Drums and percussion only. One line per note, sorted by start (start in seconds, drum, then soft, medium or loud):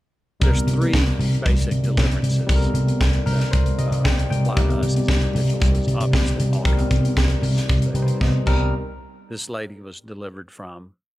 0.41 kick loud
0.41 closed hi-hat medium
0.41 muted conga soft
0.54 closed hi-hat soft
0.54 muted conga soft
0.54 high conga medium
0.68 closed hi-hat medium
0.81 closed hi-hat soft
0.81 high conga medium
0.93 kick loud
0.93 snare loud
1.06 closed hi-hat soft
1.06 muted conga soft
1.19 open hi-hat medium
1.19 low conga medium
1.35 closed hi-hat medium
1.46 kick loud
1.46 closed hi-hat medium
1.46 muted conga soft
1.46 low conga medium
1.59 closed hi-hat soft
1.71 closed hi-hat medium
1.84 closed hi-hat soft
1.97 kick loud
1.97 snare loud
1.97 high conga medium
2.09 closed hi-hat soft
2.09 muted conga soft
2.22 closed hi-hat medium
2.22 low conga medium
2.36 closed hi-hat soft
2.49 kick loud
2.49 closed hi-hat medium
2.62 closed hi-hat soft
2.62 high conga medium
2.75 closed hi-hat medium
2.87 closed hi-hat medium
2.87 high conga medium
3.01 kick loud
3.01 snare loud
3.13 closed hi-hat soft
3.13 muted conga soft
3.26 open hi-hat medium
3.26 low conga medium
3.40 snare soft
3.40 closed hi-hat medium
3.53 kick loud
3.53 closed hi-hat medium
3.53 low conga medium
3.66 closed hi-hat medium
3.66 muted conga soft
3.79 closed hi-hat medium
3.92 closed hi-hat medium
4.05 kick loud
4.05 snare loud
4.05 muted conga soft
4.05 high conga medium
4.17 closed hi-hat soft
4.17 muted conga soft
4.31 closed hi-hat medium
4.31 low conga medium
4.45 closed hi-hat soft
4.57 kick loud
4.57 closed hi-hat medium
4.57 muted conga soft
4.69 closed hi-hat soft
4.69 high conga medium
4.83 closed hi-hat medium
4.95 closed hi-hat medium
4.95 high conga medium
5.08 kick loud
5.08 snare loud
5.22 closed hi-hat soft
5.22 muted conga soft
5.33 open hi-hat medium
5.33 low conga medium
5.50 closed hi-hat medium
5.60 kick loud
5.60 closed hi-hat medium
5.60 muted conga soft
5.60 low conga medium
5.75 closed hi-hat medium
5.88 closed hi-hat medium
6.00 closed hi-hat medium
6.12 kick loud
6.12 snare loud
6.12 high conga medium
6.28 closed hi-hat soft
6.38 closed hi-hat medium
6.38 low conga medium
6.53 closed hi-hat soft
6.65 kick loud
6.65 closed hi-hat medium
6.77 closed hi-hat soft
6.77 muted conga soft
6.77 high conga medium
6.91 kick medium
6.91 closed hi-hat medium
7.03 closed hi-hat medium
7.03 high conga medium
7.17 kick loud
7.17 snare loud
7.30 closed hi-hat soft
7.42 open hi-hat medium
7.42 low conga medium
7.57 snare soft
7.57 closed hi-hat medium
7.69 kick loud
7.69 closed hi-hat medium
7.69 muted conga soft
7.69 low conga medium
7.82 closed hi-hat medium
7.95 closed hi-hat medium
8.08 closed hi-hat medium
8.21 kick medium
8.21 snare soft
8.21 muted conga soft
8.21 high conga medium
8.46 kick loud
8.46 crash medium
8.46 high conga medium